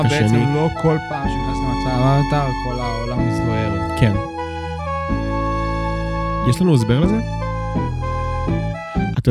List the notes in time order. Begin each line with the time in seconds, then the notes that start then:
Already playing: A1 E3 A3 C#4 E4 A5
0.04 F#5
0.76 E5
0.89 F#5
1.13 G#5
1.22 F#1 C#3 F#3 A3 C#4 F#4 A5 C#6
1.97 A5
2.45 A5
2.69 A4 C#6
2.82 B4
3.07 C#5
3.16 E2 E3 A3 C#4 E4 E5 A5
3.89 E5
4.13 E2 C#5 G#5
4.38 B4
4.79 D5
4.86 C#5
5.09 A1 E3 A3 C#4 E4 A5
6.54 A5
6.80 B4
7.02 A1 E3 A3 C4 E4 D5 A5
7.41 C5
7.52 G#5
7.75 E1 E3 A3 C4 E4 B4
8.02 C5
8.46 A1 E3 A3 C4 E4
8.51 D5
8.74 E5
8.95 A1 F3 G3 C4 G4 G5
8.99 G5